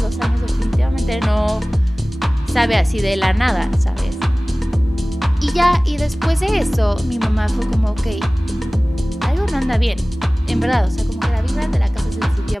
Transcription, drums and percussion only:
0.12 closed hi-hat medium
0.12 shaker soft
0.23 kick loud
0.23 clap loud
0.23 closed hi-hat medium
0.23 shaker soft
0.37 closed hi-hat soft
0.48 open hi-hat loud
0.48 shaker medium
0.62 cross-stick medium
0.62 closed hi-hat medium
0.62 shaker soft
0.73 kick loud
0.73 closed hi-hat medium
0.73 shaker soft
0.98 open hi-hat loud
0.98 shaker medium
1.12 closed hi-hat medium
1.12 shaker soft
1.23 kick loud
1.23 clap loud
1.23 closed hi-hat medium
1.23 shaker soft
1.37 closed hi-hat soft
1.48 open hi-hat loud
1.48 shaker medium
1.62 cross-stick medium
1.62 closed hi-hat medium
1.62 shaker soft
1.73 kick loud
1.73 closed hi-hat medium
1.73 shaker soft
1.87 closed hi-hat soft
1.98 open hi-hat loud
1.98 shaker medium
2.12 closed hi-hat medium
2.12 shaker soft
2.23 kick loud
2.23 clap loud
2.23 closed hi-hat medium
2.23 shaker soft
2.37 closed hi-hat soft
2.48 open hi-hat loud
2.48 shaker medium
2.62 cross-stick medium
2.62 closed hi-hat soft
2.62 shaker soft
2.73 kick loud
2.73 closed hi-hat medium
2.73 shaker soft
2.98 open hi-hat loud
2.98 shaker medium
3.12 closed hi-hat soft
3.12 shaker soft
3.23 kick loud
3.23 clap loud
3.23 closed hi-hat medium
3.23 shaker soft
3.37 closed hi-hat soft
3.48 cross-stick medium
3.48 open hi-hat loud
3.48 shaker medium
3.62 cross-stick medium
3.62 closed hi-hat medium
3.62 shaker soft
3.73 kick loud
3.73 closed hi-hat medium
3.73 shaker soft
3.87 closed hi-hat soft
3.98 clap soft
3.98 open hi-hat loud
3.98 shaker medium
4.12 closed hi-hat medium
4.12 shaker soft
4.23 kick loud
4.23 clap loud
4.23 closed hi-hat medium
4.23 shaker soft
4.37 closed hi-hat soft
4.48 open hi-hat loud
4.48 shaker medium
4.62 cross-stick medium
4.62 closed hi-hat soft
4.62 shaker soft
4.73 kick loud
4.73 closed hi-hat medium
4.73 shaker soft
4.98 open hi-hat loud
4.98 shaker medium
5.12 closed hi-hat medium
5.12 shaker soft
5.23 kick loud
5.23 clap loud
5.23 closed hi-hat medium
5.23 shaker soft
5.37 closed hi-hat soft
5.48 cross-stick medium
5.48 open hi-hat medium
5.48 shaker medium
5.62 cross-stick medium
5.62 closed hi-hat medium
5.62 shaker soft
5.73 kick loud
5.73 closed hi-hat medium
5.73 shaker soft
5.87 closed hi-hat soft
5.98 open hi-hat loud
5.98 shaker medium
6.12 closed hi-hat soft
6.12 shaker soft
6.23 kick loud
6.23 clap loud
6.23 closed hi-hat medium
6.23 shaker soft
6.37 closed hi-hat soft
6.48 open hi-hat medium
6.48 shaker medium
6.62 cross-stick medium
6.62 closed hi-hat soft
6.62 shaker soft
6.73 kick loud
6.73 closed hi-hat medium
6.73 shaker soft
6.98 open hi-hat loud
6.98 shaker medium
7.12 closed hi-hat medium
7.12 shaker soft
7.22 kick loud
7.22 clap loud
7.22 closed hi-hat medium
7.22 shaker soft
7.37 closed hi-hat soft
7.48 open hi-hat medium
7.48 shaker medium
7.62 cross-stick medium
7.62 closed hi-hat medium
7.62 shaker soft
7.73 kick loud
7.73 closed hi-hat medium
7.73 shaker soft
7.87 closed hi-hat soft
7.98 clap soft
7.98 open hi-hat loud
7.98 shaker medium
8.12 closed hi-hat medium
8.12 shaker soft
8.23 kick loud
8.23 clap loud
8.23 closed hi-hat medium
8.23 shaker soft
8.37 closed hi-hat soft
8.48 open hi-hat medium
8.48 shaker medium
8.62 cross-stick medium
8.62 closed hi-hat medium
8.62 shaker soft
8.73 kick loud
8.73 closed hi-hat medium
8.73 shaker soft
8.98 open hi-hat loud
8.98 shaker medium
9.12 closed hi-hat medium
9.12 shaker soft
9.23 kick loud
9.23 clap loud
9.23 closed hi-hat medium
9.23 shaker soft
9.37 closed hi-hat soft
9.48 cross-stick medium
9.48 open hi-hat medium
9.48 shaker medium
9.62 cross-stick medium
9.62 closed hi-hat medium
9.62 shaker soft
9.73 kick loud
9.73 closed hi-hat medium
9.73 shaker soft
9.87 closed hi-hat soft
9.98 open hi-hat loud
9.98 shaker medium
10.12 closed hi-hat medium
10.12 shaker soft
10.23 kick loud
10.23 clap loud
10.23 closed hi-hat medium
10.23 shaker soft
10.37 closed hi-hat soft
10.48 open hi-hat medium
10.48 shaker medium
10.62 cross-stick medium
10.62 closed hi-hat medium
10.62 shaker soft
10.73 kick loud
10.73 closed hi-hat medium
10.73 shaker soft
10.87 closed hi-hat soft
10.98 open hi-hat loud
10.98 shaker medium
11.12 closed hi-hat medium
11.12 shaker soft
11.23 kick loud
11.23 clap loud
11.23 closed hi-hat medium
11.23 shaker soft
11.37 closed hi-hat soft
11.48 open hi-hat medium
11.48 shaker medium
11.62 cross-stick medium
11.62 closed hi-hat medium
11.62 shaker soft
11.73 kick loud
11.73 closed hi-hat medium
11.73 shaker soft
11.87 closed hi-hat soft
11.98 clap soft
11.98 open hi-hat loud
11.98 shaker medium
12.12 closed hi-hat medium
12.12 shaker soft
12.23 kick loud
12.23 clap loud
12.23 closed hi-hat medium
12.23 shaker soft
12.37 closed hi-hat soft
12.48 open hi-hat loud
12.48 shaker medium

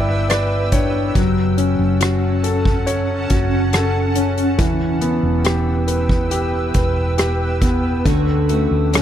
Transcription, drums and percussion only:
0.30 cross-stick medium
0.30 closed hi-hat medium
0.72 kick medium
0.72 closed hi-hat medium
1.15 kick medium
1.15 closed hi-hat medium
1.58 closed hi-hat medium
2.01 cross-stick medium
2.01 closed hi-hat medium
2.44 closed hi-hat medium
2.65 kick medium
2.87 closed hi-hat medium
3.30 kick medium
3.30 closed hi-hat medium
3.73 cross-stick medium
3.73 closed hi-hat medium
4.15 closed hi-hat medium
4.38 closed hi-hat soft
4.59 kick medium
4.59 closed hi-hat medium
5.01 closed hi-hat medium
5.45 cross-stick medium
5.45 closed hi-hat medium
5.88 closed hi-hat medium
6.09 kick medium
6.31 closed hi-hat medium
6.74 kick medium
6.74 closed hi-hat medium
7.18 cross-stick medium
7.18 closed hi-hat medium
7.62 kick medium
7.62 closed hi-hat medium
8.06 kick loud
8.06 closed hi-hat medium
8.49 closed hi-hat medium
8.93 cross-stick medium
8.93 closed hi-hat medium

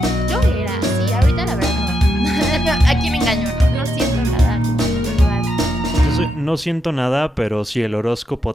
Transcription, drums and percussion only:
0.03 snare loud
0.03 closed hi-hat medium
0.28 snare soft
0.28 closed hi-hat medium
0.42 kick loud
0.42 closed hi-hat medium
0.67 closed hi-hat medium
0.82 snare loud
0.82 closed hi-hat medium
1.07 closed hi-hat medium
1.22 kick loud
1.22 closed hi-hat medium
1.47 closed hi-hat medium
1.61 snare loud
1.61 closed hi-hat medium
1.87 closed hi-hat medium
2.01 kick loud
2.01 closed hi-hat medium
2.27 closed hi-hat medium
2.41 snare loud
2.41 closed hi-hat medium
2.66 closed hi-hat medium
2.80 kick loud
2.80 closed hi-hat medium
3.06 closed hi-hat medium
3.20 snare medium
3.20 closed hi-hat medium
3.46 closed hi-hat medium
3.60 kick loud
3.60 closed hi-hat medium
3.85 closed hi-hat medium
3.99 snare loud
3.99 closed hi-hat medium
4.25 closed hi-hat medium
4.39 kick loud
4.39 closed hi-hat medium
4.64 closed hi-hat medium
4.79 snare loud
4.79 closed hi-hat medium
5.04 snare soft
5.04 closed hi-hat medium
5.18 kick loud
5.18 closed hi-hat medium
5.43 closed hi-hat medium
5.58 snare loud
5.58 closed hi-hat medium
5.84 snare medium
5.94 snare medium
5.98 kick loud

